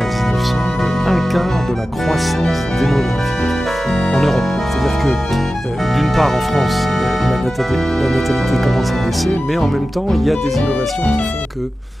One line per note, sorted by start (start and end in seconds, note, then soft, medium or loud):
0.00 0.72 B1 medium
0.00 0.72 B2 medium
0.00 0.71 D#3 medium
0.00 0.72 F#3 medium
0.00 0.30 B4 medium
0.00 0.31 D#5 medium
0.00 0.31 F#5 medium
0.04 0.72 B3 medium
0.04 0.72 D#4 medium
0.04 0.72 F#4 medium
0.04 0.73 F#4 medium
0.04 1.72 B5 medium
0.32 0.76 F#4 medium
0.32 0.77 B4 medium
0.32 0.75 D#5 medium
0.73 1.44 F#1 medium
0.73 1.44 F#2 medium
0.73 1.43 D#3 medium
0.73 1.43 F#3 soft
0.73 1.44 B3 soft
0.73 1.44 B3 medium
0.73 1.44 D#4 medium
0.73 1.44 F#4 medium
0.73 1.45 F#4 medium
0.78 1.69 F#4 medium
0.78 1.69 B4 medium
0.78 1.45 D#5 medium
1.47 1.67 B1 medium
1.47 1.68 B1 medium
1.47 1.67 B2 medium
1.47 1.67 D#3 medium
1.47 1.68 F#3 medium
1.47 1.68 B3 medium
1.47 1.68 D#4 medium
1.47 1.68 F#4 medium
1.47 1.71 A5 medium
1.72 1.95 D2 medium
1.72 1.85 G5 medium
1.78 1.84 C#2 soft
1.83 1.89 D2 medium
1.90 1.96 D#2 medium
1.90 2.62 D3 medium
1.94 2.63 E2 medium
1.94 2.64 E2 medium
1.94 2.63 E3 medium
1.94 2.63 G3 medium
1.94 2.64 B3 medium
1.94 2.63 D4 medium
1.94 2.63 E4 medium
1.94 2.65 E4 medium
1.94 2.63 G4 medium
1.94 2.46 A5 medium
1.98 2.68 B4 medium
1.98 2.68 D5 medium
1.98 2.31 F#5 medium
2.33 2.38 G5 medium
2.45 2.67 E5 medium
2.45 2.93 G5 medium
2.65 3.35 B1 medium
2.65 3.35 B2 medium
2.65 3.34 D3 medium
2.65 3.35 G3 medium
2.65 3.35 B3 medium
2.65 3.35 D4 medium
2.65 3.35 E4 medium
2.65 3.36 E4 medium
2.65 3.35 G4 medium
2.70 3.16 B4 medium
2.70 3.16 D5 medium
2.70 3.13 F#5 medium
2.92 3.89 B5 loud
3.17 3.84 B4 medium
3.17 3.84 D5 medium
3.17 3.61 G5 medium
3.38 3.59 E2 medium
3.38 3.58 D3 medium
3.38 3.59 E3 medium
3.38 3.59 G3 medium
3.38 3.59 B3 medium
3.38 3.59 D4 medium
3.38 3.59 E4 medium
3.38 3.59 G4 medium
3.65 4.11 A#4 medium
3.65 4.10 C#5 medium
3.65 4.13 E5 medium
3.85 4.54 F#1 medium
3.85 4.55 F#2 medium
3.85 4.53 C#3 medium
3.85 4.54 F#3 medium
3.85 4.54 A#3 medium
3.85 4.55 A#3 medium
3.85 4.54 E4 medium
3.85 4.55 E4 medium
3.85 4.54 F#4 medium
3.85 4.36 A#5 loud
4.12 5.02 E4 medium
4.12 4.57 A#4 medium
4.12 4.55 C#5 medium
4.34 5.79 G#5 medium
4.56 5.25 C#2 medium
4.56 5.26 C#2 medium
4.56 5.25 C#3 medium
4.56 5.25 F#3 soft
4.56 5.25 A#3 medium
4.56 5.26 A#3 medium
4.56 5.25 E4 medium
4.56 5.26 E4 medium
4.56 5.26 F#4 medium
4.56 5.49 A#4 medium
4.56 5.25 D#5 medium
5.29 5.49 F#1 medium
5.29 5.49 F#2 medium
5.29 5.49 C#3 medium
5.29 5.49 F#3 medium
5.29 5.49 A#3 medium
5.29 5.49 E4 medium
5.29 5.50 E4 medium
5.29 5.49 F#4 medium
5.29 5.51 A#5 medium
5.53 5.75 A1 medium
5.53 5.64 G#5 medium
5.59 5.65 G#1 soft
5.64 5.71 A1 medium
5.71 5.77 A#1 medium
5.76 6.44 B1 medium
5.76 6.45 B1 medium
5.76 6.45 B2 medium
5.76 6.44 D#3 medium
5.76 6.45 A3 medium
5.76 6.44 B3 medium
5.76 6.45 B3 medium
5.76 6.44 D#4 medium
5.76 6.46 F#4 medium
5.76 6.44 A4 medium
5.76 6.50 A4 medium
5.76 6.13 D#5 medium
5.76 7.68 F#5 medium
5.76 6.11 F#5 medium
6.14 6.50 D#5 medium
6.14 6.49 F#5 medium
6.14 6.47 A5 medium
6.47 7.16 F#1 medium
6.47 7.17 F#1 medium
6.47 7.17 F#2 medium
6.47 7.16 D#3 medium
6.47 7.17 A3 medium
6.47 7.16 B3 medium
6.47 7.17 B3 medium
6.47 7.16 D#4 medium
6.47 7.16 A4 medium
6.47 7.41 A4 medium
6.47 7.41 D#5 medium
6.47 7.41 F#5 medium
6.52 7.18 F#4 medium
7.19 7.40 B1 medium
7.19 7.40 B2 medium
7.19 7.40 D#3 medium
7.19 7.40 A3 medium
7.19 7.39 B3 medium
7.19 7.40 B3 medium
7.19 7.39 D#4 medium
7.19 7.40 F#4 medium
7.19 7.39 A4 medium
7.46 7.56 B4 medium
7.57 9.09 G4 medium
7.57 9.09 B4 medium
7.57 9.09 E5 medium
7.67 8.35 E2 medium
7.67 8.36 E2 medium
7.67 8.36 D3 medium
7.67 8.36 E3 medium
7.67 8.36 G3 medium
7.67 8.37 B3 medium
7.67 8.35 D4 medium
7.67 8.36 E4 medium
7.67 8.36 G4 medium
7.67 8.66 G5 medium
7.71 8.37 E4 medium
8.18 8.24 B4 medium
8.38 9.08 B1 medium
8.38 9.08 B2 medium
8.38 9.07 D3 medium
8.38 9.08 G3 medium
8.38 9.08 B3 medium
8.38 9.08 D4 medium
8.38 9.08 E4 medium
8.38 9.09 E4 medium
8.38 9.08 G4 medium
8.38 8.63 C5 medium
8.63 8.87 D5 medium
8.63 8.90 B5 medium
8.88 9.10 C5 medium
8.88 9.14 A5 medium
9.11 9.32 E2 medium
9.11 9.33 E2 medium
9.11 9.33 D3 medium
9.11 9.33 E3 medium
9.11 9.33 G3 medium
9.11 9.33 B3 medium
9.11 9.32 D4 medium
9.11 9.32 E4 medium
9.11 9.33 E4 medium
9.11 9.32 G4 medium
9.11 9.57 B4 medium
9.11 9.38 G5 medium
9.37 9.60 B5 medium
9.59 9.80 G1 medium
9.59 9.81 G1 medium
9.59 9.81 G2 medium
9.59 9.80 D3 medium
9.59 9.81 G3 medium
9.59 9.80 A3 medium
9.59 9.81 A3 medium
9.59 9.80 D4 medium
9.59 9.80 G4 medium
9.59 9.81 G4 medium
10.07 10.28 D2 medium
10.07 10.28 D3 medium
10.07 10.28 G3 medium
10.07 10.28 A3 medium
10.07 10.28 D4 medium
10.07 10.28 G4 medium
10.07 10.29 G4 medium
10.34 10.47 B4 medium
10.46 10.58 C5 medium
10.55 10.75 G1 medium
10.55 10.76 G1 medium
10.55 10.76 G2 medium
10.55 10.77 D3 medium
10.55 10.76 G3 medium
10.55 10.76 A3 medium
10.55 10.76 D4 medium
10.55 10.76 G4 medium
10.55 10.77 G4 medium
10.55 10.90 D5 medium
10.89 11.20 F#5 medium
11.02 11.23 D2 medium
11.02 11.24 D2 medium
11.02 11.24 D3 medium
11.02 11.23 G3 medium
11.02 11.24 A3 medium
11.02 11.24 D4 medium
11.02 11.24 G4 medium
11.19 11.45 E5 medium
11.27 11.45 D2 soft
11.33 11.39 C#2 soft
11.39 11.45 D2 medium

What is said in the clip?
à 1900, de un quart de la croissance démographique en Europe. C'est-à-dire que, euh, d'une part, en France, euh, la, natali- la natalité commence à baisser, mais en même temps, il y a des innovations qui font que